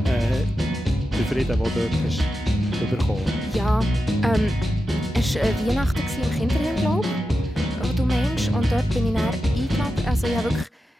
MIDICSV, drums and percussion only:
0, 0, Header, 1, 3, 480
1, 0, Start_track
1, 0, Tempo, 535714
1, 774, Time_signature, 4, 2, 24, 8
1, 9527, End_track
2, 0, Start_track
2, 0, Title_t, "Shekere"
2, 49, Note_on_c, 9, 82, 64
2, 138, Note_off_c, 9, 82, 0
2, 172, Note_on_c, 9, 82, 28
2, 262, Note_off_c, 9, 82, 0
2, 287, Note_on_c, 9, 82, 84
2, 376, Note_off_c, 9, 82, 0
2, 408, Note_on_c, 9, 82, 27
2, 498, Note_off_c, 9, 82, 0
2, 528, Note_on_c, 9, 82, 65
2, 617, Note_off_c, 9, 82, 0
2, 659, Note_on_c, 9, 82, 26
2, 749, Note_off_c, 9, 82, 0
2, 768, Note_on_c, 9, 82, 77
2, 858, Note_off_c, 9, 82, 0
2, 899, Note_on_c, 9, 82, 28
2, 989, Note_off_c, 9, 82, 0
2, 1009, Note_on_c, 9, 82, 67
2, 1098, Note_off_c, 9, 82, 0
2, 1133, Note_on_c, 9, 82, 27
2, 1223, Note_off_c, 9, 82, 0
2, 1245, Note_on_c, 9, 82, 74
2, 1335, Note_off_c, 9, 82, 0
2, 1363, Note_on_c, 9, 82, 26
2, 1452, Note_off_c, 9, 82, 0
2, 1473, Note_on_c, 9, 82, 67
2, 1562, Note_off_c, 9, 82, 0
2, 1602, Note_on_c, 9, 82, 28
2, 1692, Note_off_c, 9, 82, 0
2, 1718, Note_on_c, 9, 82, 83
2, 1808, Note_off_c, 9, 82, 0
2, 1842, Note_on_c, 9, 82, 28
2, 1932, Note_off_c, 9, 82, 0
2, 1959, Note_on_c, 9, 82, 67
2, 2049, Note_off_c, 9, 82, 0
2, 2079, Note_on_c, 9, 82, 26
2, 2169, Note_off_c, 9, 82, 0
2, 2204, Note_on_c, 9, 82, 86
2, 2293, Note_off_c, 9, 82, 0
2, 2329, Note_on_c, 9, 82, 26
2, 2419, Note_off_c, 9, 82, 0
2, 2450, Note_on_c, 9, 82, 64
2, 2540, Note_off_c, 9, 82, 0
2, 2573, Note_on_c, 9, 82, 28
2, 2663, Note_off_c, 9, 82, 0
2, 2694, Note_on_c, 9, 82, 80
2, 2783, Note_off_c, 9, 82, 0
2, 2820, Note_on_c, 9, 82, 30
2, 2909, Note_off_c, 9, 82, 0
2, 2926, Note_on_c, 9, 82, 67
2, 3016, Note_off_c, 9, 82, 0
2, 3056, Note_on_c, 9, 82, 28
2, 3145, Note_off_c, 9, 82, 0
2, 3172, Note_on_c, 9, 82, 78
2, 3262, Note_off_c, 9, 82, 0
2, 3296, Note_on_c, 9, 82, 26
2, 3385, Note_off_c, 9, 82, 0
2, 3415, Note_on_c, 9, 82, 65
2, 3505, Note_off_c, 9, 82, 0
2, 3543, Note_on_c, 9, 82, 27
2, 3632, Note_off_c, 9, 82, 0
2, 3652, Note_on_c, 9, 82, 80
2, 3742, Note_off_c, 9, 82, 0
2, 3781, Note_on_c, 9, 82, 28
2, 3871, Note_off_c, 9, 82, 0
2, 3903, Note_on_c, 9, 82, 62
2, 3992, Note_off_c, 9, 82, 0
2, 4029, Note_on_c, 9, 82, 27
2, 4119, Note_off_c, 9, 82, 0
2, 4148, Note_on_c, 9, 82, 83
2, 4237, Note_off_c, 9, 82, 0
2, 4271, Note_on_c, 9, 82, 28
2, 4360, Note_off_c, 9, 82, 0
2, 4390, Note_on_c, 9, 82, 63
2, 4480, Note_off_c, 9, 82, 0
2, 4518, Note_on_c, 9, 82, 28
2, 4607, Note_off_c, 9, 82, 0
2, 4634, Note_on_c, 9, 82, 82
2, 4723, Note_off_c, 9, 82, 0
2, 4761, Note_on_c, 9, 82, 28
2, 4851, Note_off_c, 9, 82, 0
2, 4874, Note_on_c, 9, 82, 65
2, 4964, Note_off_c, 9, 82, 0
2, 4999, Note_on_c, 9, 82, 27
2, 5089, Note_off_c, 9, 82, 0
2, 5109, Note_on_c, 9, 82, 79
2, 5199, Note_off_c, 9, 82, 0
2, 5238, Note_on_c, 9, 82, 26
2, 5327, Note_off_c, 9, 82, 0
2, 5347, Note_on_c, 9, 82, 66
2, 5437, Note_off_c, 9, 82, 0
2, 5469, Note_on_c, 9, 82, 27
2, 5558, Note_off_c, 9, 82, 0
2, 5584, Note_on_c, 9, 82, 75
2, 5673, Note_off_c, 9, 82, 0
2, 5720, Note_on_c, 9, 82, 29
2, 5809, Note_off_c, 9, 82, 0
2, 5819, Note_on_c, 9, 82, 66
2, 5908, Note_off_c, 9, 82, 0
2, 5947, Note_on_c, 9, 82, 26
2, 6036, Note_off_c, 9, 82, 0
2, 6064, Note_on_c, 9, 82, 79
2, 6154, Note_off_c, 9, 82, 0
2, 6185, Note_on_c, 9, 82, 28
2, 6274, Note_off_c, 9, 82, 0
2, 6299, Note_on_c, 9, 82, 61
2, 6388, Note_off_c, 9, 82, 0
2, 6417, Note_on_c, 9, 82, 28
2, 6506, Note_off_c, 9, 82, 0
2, 6542, Note_on_c, 9, 82, 78
2, 6632, Note_off_c, 9, 82, 0
2, 6666, Note_on_c, 9, 82, 28
2, 6756, Note_off_c, 9, 82, 0
2, 6784, Note_on_c, 9, 82, 64
2, 6873, Note_off_c, 9, 82, 0
2, 6911, Note_on_c, 9, 82, 27
2, 7000, Note_off_c, 9, 82, 0
2, 7026, Note_on_c, 9, 82, 83
2, 7115, Note_off_c, 9, 82, 0
2, 7147, Note_on_c, 9, 82, 26
2, 7236, Note_off_c, 9, 82, 0
2, 7258, Note_on_c, 9, 82, 68
2, 7348, Note_off_c, 9, 82, 0
2, 7397, Note_on_c, 9, 82, 28
2, 7487, Note_off_c, 9, 82, 0
2, 7502, Note_on_c, 9, 82, 81
2, 7592, Note_off_c, 9, 82, 0
2, 7632, Note_on_c, 9, 82, 28
2, 7722, Note_off_c, 9, 82, 0
2, 7748, Note_on_c, 9, 82, 59
2, 7838, Note_off_c, 9, 82, 0
2, 7866, Note_on_c, 9, 82, 28
2, 7956, Note_off_c, 9, 82, 0
2, 7980, Note_on_c, 9, 82, 81
2, 8069, Note_off_c, 9, 82, 0
2, 8115, Note_on_c, 9, 82, 28
2, 8204, Note_off_c, 9, 82, 0
2, 8228, Note_on_c, 9, 82, 62
2, 8317, Note_off_c, 9, 82, 0
2, 8353, Note_on_c, 9, 82, 28
2, 8442, Note_off_c, 9, 82, 0
2, 8456, Note_on_c, 9, 82, 84
2, 8546, Note_off_c, 9, 82, 0
2, 8586, Note_on_c, 9, 82, 28
2, 8676, Note_off_c, 9, 82, 0
2, 8694, Note_on_c, 9, 82, 70
2, 8784, Note_off_c, 9, 82, 0
2, 8819, Note_on_c, 9, 82, 27
2, 8909, Note_off_c, 9, 82, 0
2, 8932, Note_on_c, 9, 82, 73
2, 9022, Note_off_c, 9, 82, 0
2, 9070, Note_on_c, 9, 82, 27
2, 9159, Note_off_c, 9, 82, 0
2, 9186, Note_on_c, 9, 82, 62
2, 9276, Note_off_c, 9, 82, 0
2, 9305, Note_on_c, 9, 82, 28
2, 9395, Note_off_c, 9, 82, 0
2, 9408, Note_on_c, 9, 82, 77
2, 9497, Note_off_c, 9, 82, 0
2, 9527, End_track
3, 0, Start_track
3, 0, Title_t, "Drums"
3, 53, Note_on_c, 9, 36, 69
3, 54, Note_on_c, 9, 63, 88
3, 56, Note_on_c, 9, 42, 48
3, 143, Note_off_c, 9, 36, 0
3, 144, Note_off_c, 9, 63, 0
3, 146, Note_off_c, 9, 42, 0
3, 180, Note_on_c, 9, 64, 63
3, 184, Note_on_c, 9, 42, 53
3, 192, Note_on_c, 9, 38, 27
3, 269, Note_off_c, 9, 64, 0
3, 274, Note_off_c, 9, 42, 0
3, 282, Note_off_c, 9, 38, 0
3, 293, Note_on_c, 9, 63, 76
3, 303, Note_on_c, 9, 42, 64
3, 383, Note_off_c, 9, 63, 0
3, 393, Note_off_c, 9, 42, 0
3, 538, Note_on_c, 9, 42, 51
3, 627, Note_off_c, 9, 42, 0
3, 667, Note_on_c, 9, 42, 51
3, 756, Note_off_c, 9, 42, 0
3, 775, Note_on_c, 9, 36, 83
3, 782, Note_on_c, 9, 63, 31
3, 782, Note_on_c, 9, 64, 78
3, 786, Note_on_c, 9, 42, 67
3, 865, Note_off_c, 9, 36, 0
3, 871, Note_off_c, 9, 63, 0
3, 871, Note_off_c, 9, 64, 0
3, 876, Note_off_c, 9, 42, 0
3, 1024, Note_on_c, 9, 63, 85
3, 1026, Note_on_c, 9, 42, 50
3, 1034, Note_on_c, 9, 38, 69
3, 1114, Note_off_c, 9, 63, 0
3, 1116, Note_off_c, 9, 42, 0
3, 1124, Note_off_c, 9, 38, 0
3, 1142, Note_on_c, 9, 42, 53
3, 1150, Note_on_c, 9, 38, 26
3, 1231, Note_off_c, 9, 42, 0
3, 1239, Note_off_c, 9, 38, 0
3, 1257, Note_on_c, 9, 42, 62
3, 1261, Note_on_c, 9, 63, 31
3, 1347, Note_off_c, 9, 42, 0
3, 1350, Note_off_c, 9, 63, 0
3, 1374, Note_on_c, 9, 36, 68
3, 1464, Note_off_c, 9, 36, 0
3, 1492, Note_on_c, 9, 46, 62
3, 1582, Note_off_c, 9, 46, 0
3, 1615, Note_on_c, 9, 63, 71
3, 1622, Note_on_c, 9, 42, 50
3, 1705, Note_off_c, 9, 63, 0
3, 1711, Note_off_c, 9, 42, 0
3, 1734, Note_on_c, 9, 42, 67
3, 1738, Note_on_c, 9, 63, 32
3, 1823, Note_off_c, 9, 42, 0
3, 1827, Note_off_c, 9, 63, 0
3, 1857, Note_on_c, 9, 64, 70
3, 1946, Note_off_c, 9, 64, 0
3, 1971, Note_on_c, 9, 36, 66
3, 1971, Note_on_c, 9, 63, 89
3, 1973, Note_on_c, 9, 42, 45
3, 2060, Note_off_c, 9, 63, 0
3, 2061, Note_off_c, 9, 36, 0
3, 2063, Note_off_c, 9, 42, 0
3, 2100, Note_on_c, 9, 42, 48
3, 2189, Note_off_c, 9, 42, 0
3, 2214, Note_on_c, 9, 36, 56
3, 2216, Note_on_c, 9, 63, 73
3, 2218, Note_on_c, 9, 42, 56
3, 2304, Note_off_c, 9, 36, 0
3, 2306, Note_off_c, 9, 63, 0
3, 2308, Note_off_c, 9, 42, 0
3, 2342, Note_on_c, 9, 63, 64
3, 2346, Note_on_c, 9, 38, 24
3, 2432, Note_off_c, 9, 63, 0
3, 2435, Note_off_c, 9, 38, 0
3, 2452, Note_on_c, 9, 42, 47
3, 2541, Note_off_c, 9, 42, 0
3, 2686, Note_on_c, 9, 42, 62
3, 2691, Note_on_c, 9, 36, 85
3, 2703, Note_on_c, 9, 63, 31
3, 2703, Note_on_c, 9, 64, 76
3, 2776, Note_off_c, 9, 42, 0
3, 2781, Note_off_c, 9, 36, 0
3, 2793, Note_off_c, 9, 63, 0
3, 2793, Note_off_c, 9, 64, 0
3, 2833, Note_on_c, 9, 38, 27
3, 2923, Note_off_c, 9, 38, 0
3, 2930, Note_on_c, 9, 42, 49
3, 2938, Note_on_c, 9, 38, 70
3, 2941, Note_on_c, 9, 63, 89
3, 3020, Note_off_c, 9, 42, 0
3, 3028, Note_off_c, 9, 38, 0
3, 3031, Note_off_c, 9, 63, 0
3, 3058, Note_on_c, 9, 42, 45
3, 3066, Note_on_c, 9, 38, 27
3, 3147, Note_off_c, 9, 42, 0
3, 3155, Note_off_c, 9, 38, 0
3, 3172, Note_on_c, 9, 42, 65
3, 3261, Note_off_c, 9, 42, 0
3, 3297, Note_on_c, 9, 36, 67
3, 3387, Note_off_c, 9, 36, 0
3, 3410, Note_on_c, 9, 42, 47
3, 3425, Note_on_c, 9, 63, 67
3, 3500, Note_off_c, 9, 42, 0
3, 3514, Note_off_c, 9, 63, 0
3, 3533, Note_on_c, 9, 42, 50
3, 3549, Note_on_c, 9, 63, 73
3, 3623, Note_off_c, 9, 42, 0
3, 3638, Note_off_c, 9, 63, 0
3, 3648, Note_on_c, 9, 42, 66
3, 3737, Note_off_c, 9, 42, 0
3, 3794, Note_on_c, 9, 64, 80
3, 3884, Note_off_c, 9, 64, 0
3, 3892, Note_on_c, 9, 42, 47
3, 3895, Note_on_c, 9, 36, 66
3, 3914, Note_on_c, 9, 63, 96
3, 3982, Note_off_c, 9, 42, 0
3, 3985, Note_off_c, 9, 36, 0
3, 4003, Note_off_c, 9, 63, 0
3, 4015, Note_on_c, 9, 42, 52
3, 4037, Note_on_c, 9, 64, 64
3, 4104, Note_off_c, 9, 42, 0
3, 4127, Note_off_c, 9, 64, 0
3, 4139, Note_on_c, 9, 42, 60
3, 4153, Note_on_c, 9, 63, 72
3, 4229, Note_off_c, 9, 42, 0
3, 4243, Note_off_c, 9, 63, 0
3, 4273, Note_on_c, 9, 63, 63
3, 4363, Note_off_c, 9, 63, 0
3, 4380, Note_on_c, 9, 42, 56
3, 4469, Note_off_c, 9, 42, 0
3, 4503, Note_on_c, 9, 42, 53
3, 4592, Note_off_c, 9, 42, 0
3, 4617, Note_on_c, 9, 42, 72
3, 4620, Note_on_c, 9, 36, 82
3, 4626, Note_on_c, 9, 63, 31
3, 4626, Note_on_c, 9, 64, 80
3, 4706, Note_off_c, 9, 42, 0
3, 4710, Note_off_c, 9, 36, 0
3, 4716, Note_off_c, 9, 63, 0
3, 4716, Note_off_c, 9, 64, 0
3, 4754, Note_on_c, 9, 38, 26
3, 4843, Note_off_c, 9, 38, 0
3, 4869, Note_on_c, 9, 63, 89
3, 4871, Note_on_c, 9, 42, 49
3, 4880, Note_on_c, 9, 38, 64
3, 4958, Note_off_c, 9, 63, 0
3, 4961, Note_off_c, 9, 42, 0
3, 4969, Note_off_c, 9, 38, 0
3, 4989, Note_on_c, 9, 42, 53
3, 5079, Note_off_c, 9, 42, 0
3, 5100, Note_on_c, 9, 42, 69
3, 5107, Note_on_c, 9, 63, 30
3, 5189, Note_off_c, 9, 42, 0
3, 5197, Note_off_c, 9, 63, 0
3, 5223, Note_on_c, 9, 36, 70
3, 5313, Note_off_c, 9, 36, 0
3, 5343, Note_on_c, 9, 42, 50
3, 5346, Note_on_c, 9, 63, 67
3, 5433, Note_off_c, 9, 42, 0
3, 5436, Note_off_c, 9, 63, 0
3, 5459, Note_on_c, 9, 42, 50
3, 5474, Note_on_c, 9, 63, 73
3, 5549, Note_off_c, 9, 42, 0
3, 5564, Note_off_c, 9, 63, 0
3, 5581, Note_on_c, 9, 42, 69
3, 5587, Note_on_c, 9, 63, 33
3, 5671, Note_off_c, 9, 42, 0
3, 5676, Note_off_c, 9, 63, 0
3, 5708, Note_on_c, 9, 64, 81
3, 5797, Note_off_c, 9, 64, 0
3, 5823, Note_on_c, 9, 42, 47
3, 5824, Note_on_c, 9, 36, 69
3, 5828, Note_on_c, 9, 63, 91
3, 5831, Note_on_c, 9, 38, 24
3, 5913, Note_off_c, 9, 36, 0
3, 5913, Note_off_c, 9, 42, 0
3, 5918, Note_off_c, 9, 63, 0
3, 5921, Note_off_c, 9, 38, 0
3, 5948, Note_on_c, 9, 42, 53
3, 6038, Note_off_c, 9, 42, 0
3, 6065, Note_on_c, 9, 63, 77
3, 6066, Note_on_c, 9, 42, 60
3, 6155, Note_off_c, 9, 63, 0
3, 6156, Note_off_c, 9, 42, 0
3, 6303, Note_on_c, 9, 42, 51
3, 6393, Note_off_c, 9, 42, 0
3, 6543, Note_on_c, 9, 36, 88
3, 6543, Note_on_c, 9, 42, 63
3, 6546, Note_on_c, 9, 63, 33
3, 6546, Note_on_c, 9, 64, 73
3, 6633, Note_off_c, 9, 36, 0
3, 6633, Note_off_c, 9, 42, 0
3, 6636, Note_off_c, 9, 63, 0
3, 6636, Note_off_c, 9, 64, 0
3, 6776, Note_on_c, 9, 63, 87
3, 6783, Note_on_c, 9, 42, 43
3, 6791, Note_on_c, 9, 38, 66
3, 6865, Note_off_c, 9, 63, 0
3, 6872, Note_off_c, 9, 42, 0
3, 6880, Note_off_c, 9, 38, 0
3, 6905, Note_on_c, 9, 42, 45
3, 6994, Note_off_c, 9, 42, 0
3, 7019, Note_on_c, 9, 63, 32
3, 7020, Note_on_c, 9, 42, 63
3, 7109, Note_off_c, 9, 42, 0
3, 7109, Note_off_c, 9, 63, 0
3, 7145, Note_on_c, 9, 36, 67
3, 7234, Note_off_c, 9, 36, 0
3, 7260, Note_on_c, 9, 42, 48
3, 7350, Note_off_c, 9, 42, 0
3, 7380, Note_on_c, 9, 63, 74
3, 7382, Note_on_c, 9, 42, 47
3, 7470, Note_off_c, 9, 63, 0
3, 7471, Note_off_c, 9, 42, 0
3, 7502, Note_on_c, 9, 42, 66
3, 7510, Note_on_c, 9, 38, 29
3, 7591, Note_off_c, 9, 42, 0
3, 7599, Note_off_c, 9, 38, 0
3, 7619, Note_on_c, 9, 64, 78
3, 7709, Note_off_c, 9, 64, 0
3, 7733, Note_on_c, 9, 63, 91
3, 7737, Note_on_c, 9, 42, 49
3, 7741, Note_on_c, 9, 36, 69
3, 7823, Note_off_c, 9, 63, 0
3, 7826, Note_off_c, 9, 42, 0
3, 7830, Note_off_c, 9, 36, 0
3, 7870, Note_on_c, 9, 42, 51
3, 7960, Note_off_c, 9, 42, 0
3, 7969, Note_on_c, 9, 63, 75
3, 7986, Note_on_c, 9, 42, 63
3, 8059, Note_off_c, 9, 63, 0
3, 8076, Note_off_c, 9, 42, 0
3, 8093, Note_on_c, 9, 63, 66
3, 8183, Note_off_c, 9, 63, 0
3, 8224, Note_on_c, 9, 42, 55
3, 8314, Note_off_c, 9, 42, 0
3, 8351, Note_on_c, 9, 42, 50
3, 8440, Note_off_c, 9, 42, 0
3, 8459, Note_on_c, 9, 42, 65
3, 8460, Note_on_c, 9, 36, 84
3, 8463, Note_on_c, 9, 63, 32
3, 8463, Note_on_c, 9, 64, 80
3, 8548, Note_off_c, 9, 42, 0
3, 8549, Note_off_c, 9, 36, 0
3, 8553, Note_off_c, 9, 63, 0
3, 8553, Note_off_c, 9, 64, 0
3, 8589, Note_on_c, 9, 38, 25
3, 8678, Note_off_c, 9, 38, 0
3, 8694, Note_on_c, 9, 63, 86
3, 8703, Note_on_c, 9, 42, 51
3, 8711, Note_on_c, 9, 38, 66
3, 8783, Note_off_c, 9, 63, 0
3, 8793, Note_off_c, 9, 42, 0
3, 8801, Note_off_c, 9, 38, 0
3, 8823, Note_on_c, 9, 42, 49
3, 8912, Note_off_c, 9, 42, 0
3, 8932, Note_on_c, 9, 42, 64
3, 8936, Note_on_c, 9, 63, 32
3, 9022, Note_off_c, 9, 42, 0
3, 9026, Note_off_c, 9, 63, 0
3, 9060, Note_on_c, 9, 36, 68
3, 9150, Note_off_c, 9, 36, 0
3, 9176, Note_on_c, 9, 63, 66
3, 9181, Note_on_c, 9, 46, 59
3, 9266, Note_off_c, 9, 63, 0
3, 9270, Note_off_c, 9, 46, 0
3, 9300, Note_on_c, 9, 63, 76
3, 9301, Note_on_c, 9, 42, 50
3, 9390, Note_off_c, 9, 63, 0
3, 9391, Note_off_c, 9, 42, 0
3, 9413, Note_on_c, 9, 42, 70
3, 9502, Note_off_c, 9, 42, 0
3, 9527, End_track
0, 0, End_of_file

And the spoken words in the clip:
Äh, der Frieden, den du dort hast bekommen. Ja, ähm, es war äh, Weihnachten im Kinderheim, glaube ich, wo du meinst. Und dort mhm. bin ich dann eingeladen. Also ich, wirklich,